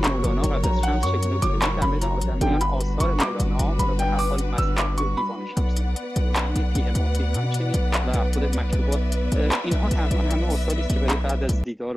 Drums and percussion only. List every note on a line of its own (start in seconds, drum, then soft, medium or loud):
0.04 clap loud
0.04 closed hi-hat medium
0.24 closed hi-hat medium
0.44 closed hi-hat medium
0.64 closed hi-hat medium
0.83 closed hi-hat medium
1.03 closed hi-hat medium
1.23 closed hi-hat medium
1.42 closed hi-hat medium
1.62 clap loud
1.62 closed hi-hat medium
1.82 closed hi-hat medium
2.02 closed hi-hat medium
2.21 closed hi-hat medium
2.41 closed hi-hat medium
2.61 closed hi-hat medium
2.81 closed hi-hat medium
3.00 closed hi-hat medium
3.20 clap loud
3.20 closed hi-hat medium
3.40 closed hi-hat medium
3.59 closed hi-hat medium
3.79 closed hi-hat medium
3.99 closed hi-hat medium
4.19 open hi-hat medium
4.38 closed hi-hat medium
4.58 closed hi-hat medium
4.78 clap loud
4.78 closed hi-hat medium
4.98 closed hi-hat medium
5.57 closed hi-hat medium
5.77 closed hi-hat medium
5.96 closed hi-hat medium
6.16 closed hi-hat medium
6.36 clap loud
6.36 closed hi-hat medium
6.56 closed hi-hat medium
6.75 closed hi-hat medium
6.95 closed hi-hat medium
7.15 closed hi-hat medium
7.34 closed hi-hat medium
7.54 closed hi-hat medium
7.74 closed hi-hat medium
7.94 clap loud
7.94 closed hi-hat medium
8.14 closed hi-hat medium
8.33 closed hi-hat medium
8.53 closed hi-hat medium
8.73 closed hi-hat medium
8.92 closed hi-hat medium
9.12 closed hi-hat medium
9.32 closed hi-hat medium
9.52 clap loud
9.52 closed hi-hat medium
9.71 closed hi-hat medium
9.91 closed hi-hat medium
10.11 closed hi-hat medium
10.31 closed hi-hat medium
10.50 open hi-hat medium
10.70 closed hi-hat medium
10.90 closed hi-hat medium
11.10 clap loud
11.10 closed hi-hat medium
11.29 closed hi-hat medium
11.49 closed hi-hat medium